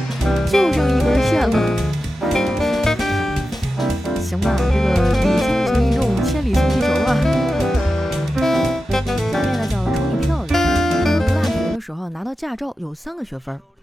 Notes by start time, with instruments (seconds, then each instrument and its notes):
Already playing: upright bass C3
0.09 snare
0.19 upright bass C2, grand piano E3 B3 C4 D4 G4, hi-hat pedal, ride
0.24 alto saxophone E3, tenor saxophone G3
0.36 ride
0.45 upright bass E2, ride
0.50 alto saxophone G3, tenor saxophone C4
0.71 upright bass D2, hi-hat pedal, ride
0.76 alto saxophone G3, tenor saxophone B3
0.89 ride
0.98 upright bass C2, grand piano F3 G#3 C4 D#4 G4, alto saxophone G#3, tenor saxophone D4, ride
1.15 alto saxophone G#3, tenor saxophone C4, kick, crash
1.25 upright bass G#1, hi-hat pedal
1.40 alto saxophone G3, tenor saxophone A#3, muted upright bass stroke, kick, ride
1.52 upright bass A#1, alto saxophone F3, grand piano G#3 A#3 C4 D4 F4, tenor saxophone G#3, ride
1.67 ride
1.78 upright bass D2, hi-hat pedal, ride
1.93 ride
2.04 upright bass D#2, ride
2.21 grand piano G3 A#3 D4 D#4 F4
2.31 upright bass G2, alto saxophone G3, hi-hat pedal, ride
2.35 tenor saxophone C4
2.46 grand piano G3 A#3 D4 D#4 G4, ride
2.57 upright bass F2, alto saxophone A#3, tenor saxophone D4, ride
2.72 muted upright bass stroke, snare
2.83 upright bass A2, alto saxophone A#3, tenor saxophone D#4, hi-hat pedal, ride
2.99 alto saxophone D4, tenor saxophone G4, muted upright bass stroke, snare, ride
3.09 upright bass G2
3.19 upright bass F2
3.28 upright bass D2
3.36 upright bass A#2, hi-hat pedal, ride
3.52 muted upright bass stroke, snare, ride
3.62 upright bass C3, ride
3.77 grand piano G3 A#3 C4 D4 E4, snare
3.89 upright bass E2, hi-hat pedal, ride
4.04 grand piano G3 A3 C4 D4 F4, ride
4.16 upright bass F2, ride
4.41 upright bass C2, alto saxophone D3, grand piano G3 A3 C4 D4 F4, tenor saxophone G3, hi-hat pedal, ride
4.58 alto saxophone G3, tenor saxophone B3, ride
4.68 upright bass D2, alto saxophone A3, tenor saxophone C4
4.94 upright bass G1, alto saxophone F3, hi-hat pedal, ride
4.99 tenor saxophone B3
5.04 snare
5.10 alto saxophone A3, tenor saxophone C4, snare, ride
5.21 upright bass A1, grand piano F3 A3 C4 D4 E4, tenor saxophone D4, ride
5.25 alto saxophone A3
5.37 alto saxophone A3, tenor saxophone C4, snare, ride
5.48 upright bass B1, hi-hat pedal
5.64 alto saxophone G3, tenor saxophone B3
5.74 upright bass C#2, alto saxophone G3, ride
5.80 tenor saxophone A#3
5.90 snare
5.99 upright bass A#1, hi-hat pedal, ride
6.16 grand piano E3 B3 C4 D4 E4, ride
6.27 upright bass C2, ride
6.42 muted upright bass stroke, kick
6.53 upright bass D2, grand piano E3 B3 C4 D4 G4, alto saxophone G3, tenor saxophone C4, hi-hat pedal, ride
6.69 snare, ride
6.79 upright bass E2, alto saxophone B3, tenor saxophone D4, ride
6.95 ride
7.06 upright bass D2, snare, hi-hat pedal
7.21 alto saxophone C4, tenor saxophone E4, kick, ride
7.32 upright bass C2, grand piano E3 B3 C4 D4 G4, ride
7.46 alto saxophone B3, ride
7.52 tenor saxophone D4
7.58 upright bass G2, grand piano E3 B3 C4 D4 G4, alto saxophone G3, hi-hat pedal, ride
7.62 tenor saxophone B3
7.74 alto saxophone E3, tenor saxophone G3, muted upright bass stroke, kick, crash
7.85 upright bass E2
8.11 upright bass D2, hi-hat pedal, ride
8.27 ride
8.36 upright bass C2, alto saxophone C4, ride
8.41 tenor saxophone E4
8.52 grand piano E3 B3 C4 D4 G4, snare
8.63 upright bass B1, hi-hat pedal, ride
8.78 muted upright bass stroke
8.89 upright bass G1, alto saxophone G3, ride
8.93 tenor saxophone C4
9.05 alto saxophone G3, tenor saxophone B3, snare, ride
9.15 upright bass A1, alto saxophone E3, tenor saxophone A3, hi-hat pedal, ride
9.32 alto saxophone D3, grand piano F3 A3 A#3 D4 G4, tenor saxophone G3, muted upright bass stroke, ride
9.42 upright bass G1, ride
9.52 snare
9.62 snare
9.69 upright bass A#1, hi-hat pedal, ride
9.86 grand piano E3 A#3 C4 C#4 G4
9.95 upright bass C2, ride
10.11 grand piano E3 A#3 C4 C#4 E4
10.22 upright bass C#2, hi-hat pedal, ride
10.38 muted upright bass stroke
10.49 upright bass F2, alto saxophone D4, ride
10.54 tenor saxophone F4
10.64 grand piano F3 A3 C4 D4 G4, kick
10.75 upright bass E2, hi-hat pedal, ride
10.90 grand piano F3 A3 C4 D4 E4, ride
11.01 upright bass F2, alto saxophone A3
11.05 tenor saxophone D4
11.19 alto saxophone A3, tenor saxophone C4
11.27 upright bass F#2, hi-hat pedal, ride
11.43 alto saxophone A#3, tenor saxophone E4, snare, ride
11.54 upright bass F2, grand piano F3 G#3 A#3 D4 E4
11.70 muted upright bass stroke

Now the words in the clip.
就剩一根线了。行吧，这个礼轻情意重，千里送气球嘛。下一位呢叫瞅你漂亮，他说读大学的时候拿到驾照有三个学分，